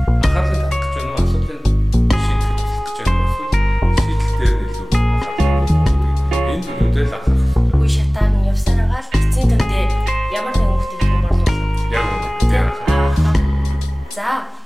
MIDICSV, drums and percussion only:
0, 0, Header, 1, 2, 480
1, 0, Start_track
1, 0, Key_signature, -4, "minor"
1, 0, Tempo, 936037
1, 603, Time_signature, 4, 2, 24, 8
1, 7316, End_track
2, 0, Start_track
2, 0, Title_t, "Drums"
2, 118, Note_on_c, 9, 42, 108
2, 122, Note_on_c, 9, 37, 123
2, 125, Note_on_c, 9, 36, 116
2, 170, Note_off_c, 9, 42, 0
2, 173, Note_off_c, 9, 37, 0
2, 176, Note_off_c, 9, 36, 0
2, 277, Note_on_c, 9, 42, 54
2, 328, Note_off_c, 9, 42, 0
2, 366, Note_on_c, 9, 42, 62
2, 417, Note_off_c, 9, 42, 0
2, 510, Note_on_c, 9, 42, 48
2, 561, Note_off_c, 9, 42, 0
2, 601, Note_on_c, 9, 42, 78
2, 652, Note_off_c, 9, 42, 0
2, 847, Note_on_c, 9, 42, 76
2, 898, Note_off_c, 9, 42, 0
2, 987, Note_on_c, 9, 42, 56
2, 1038, Note_off_c, 9, 42, 0
2, 1079, Note_on_c, 9, 37, 105
2, 1080, Note_on_c, 9, 42, 86
2, 1084, Note_on_c, 9, 36, 108
2, 1131, Note_off_c, 9, 37, 0
2, 1131, Note_off_c, 9, 42, 0
2, 1136, Note_off_c, 9, 36, 0
2, 1234, Note_on_c, 9, 42, 54
2, 1285, Note_off_c, 9, 42, 0
2, 1323, Note_on_c, 9, 42, 77
2, 1374, Note_off_c, 9, 42, 0
2, 1472, Note_on_c, 9, 42, 59
2, 1523, Note_off_c, 9, 42, 0
2, 1565, Note_on_c, 9, 42, 90
2, 1617, Note_off_c, 9, 42, 0
2, 1806, Note_on_c, 9, 42, 74
2, 1858, Note_off_c, 9, 42, 0
2, 2037, Note_on_c, 9, 42, 109
2, 2040, Note_on_c, 9, 37, 110
2, 2043, Note_on_c, 9, 36, 116
2, 2088, Note_off_c, 9, 42, 0
2, 2091, Note_off_c, 9, 37, 0
2, 2094, Note_off_c, 9, 36, 0
2, 2195, Note_on_c, 9, 42, 53
2, 2246, Note_off_c, 9, 42, 0
2, 2283, Note_on_c, 9, 36, 71
2, 2286, Note_on_c, 9, 42, 67
2, 2334, Note_off_c, 9, 36, 0
2, 2337, Note_off_c, 9, 42, 0
2, 2430, Note_on_c, 9, 42, 44
2, 2482, Note_off_c, 9, 42, 0
2, 2521, Note_on_c, 9, 42, 91
2, 2572, Note_off_c, 9, 42, 0
2, 2675, Note_on_c, 9, 37, 53
2, 2726, Note_off_c, 9, 37, 0
2, 2768, Note_on_c, 9, 42, 72
2, 2819, Note_off_c, 9, 42, 0
2, 2909, Note_on_c, 9, 42, 56
2, 2960, Note_off_c, 9, 42, 0
2, 3006, Note_on_c, 9, 36, 108
2, 3007, Note_on_c, 9, 37, 104
2, 3008, Note_on_c, 9, 42, 89
2, 3057, Note_off_c, 9, 36, 0
2, 3059, Note_off_c, 9, 37, 0
2, 3059, Note_off_c, 9, 42, 0
2, 3162, Note_on_c, 9, 42, 52
2, 3213, Note_off_c, 9, 42, 0
2, 3246, Note_on_c, 9, 42, 76
2, 3297, Note_off_c, 9, 42, 0
2, 3397, Note_on_c, 9, 42, 58
2, 3448, Note_off_c, 9, 42, 0
2, 4442, Note_on_c, 9, 42, 85
2, 4494, Note_off_c, 9, 42, 0
2, 4687, Note_on_c, 9, 37, 66
2, 4689, Note_on_c, 9, 42, 70
2, 4738, Note_off_c, 9, 37, 0
2, 4740, Note_off_c, 9, 42, 0
2, 4826, Note_on_c, 9, 42, 53
2, 4877, Note_off_c, 9, 42, 0
2, 4921, Note_on_c, 9, 37, 107
2, 4921, Note_on_c, 9, 42, 93
2, 4923, Note_on_c, 9, 36, 112
2, 4972, Note_off_c, 9, 37, 0
2, 4973, Note_off_c, 9, 42, 0
2, 4975, Note_off_c, 9, 36, 0
2, 5075, Note_on_c, 9, 42, 59
2, 5127, Note_off_c, 9, 42, 0
2, 5163, Note_on_c, 9, 42, 81
2, 5214, Note_off_c, 9, 42, 0
2, 5312, Note_on_c, 9, 42, 62
2, 5363, Note_off_c, 9, 42, 0
2, 5405, Note_on_c, 9, 42, 80
2, 5457, Note_off_c, 9, 42, 0
2, 5647, Note_on_c, 9, 42, 70
2, 5698, Note_off_c, 9, 42, 0
2, 5878, Note_on_c, 9, 42, 103
2, 5881, Note_on_c, 9, 37, 123
2, 5882, Note_on_c, 9, 36, 113
2, 5929, Note_off_c, 9, 42, 0
2, 5933, Note_off_c, 9, 36, 0
2, 5933, Note_off_c, 9, 37, 0
2, 6037, Note_on_c, 9, 42, 50
2, 6088, Note_off_c, 9, 42, 0
2, 6121, Note_on_c, 9, 46, 43
2, 6173, Note_off_c, 9, 46, 0
2, 6267, Note_on_c, 9, 42, 47
2, 6319, Note_off_c, 9, 42, 0
2, 6359, Note_on_c, 9, 42, 86
2, 6410, Note_off_c, 9, 42, 0
2, 6606, Note_on_c, 9, 42, 69
2, 6657, Note_off_c, 9, 42, 0
2, 6749, Note_on_c, 9, 42, 56
2, 6801, Note_off_c, 9, 42, 0
2, 6845, Note_on_c, 9, 36, 104
2, 6845, Note_on_c, 9, 37, 113
2, 6846, Note_on_c, 9, 42, 88
2, 6896, Note_off_c, 9, 36, 0
2, 6897, Note_off_c, 9, 37, 0
2, 6897, Note_off_c, 9, 42, 0
2, 7000, Note_on_c, 9, 42, 59
2, 7051, Note_off_c, 9, 42, 0
2, 7083, Note_on_c, 9, 42, 77
2, 7134, Note_off_c, 9, 42, 0
2, 7234, Note_on_c, 9, 42, 62
2, 7285, Note_off_c, 9, 42, 0
2, 7316, End_track
0, 0, End_of_file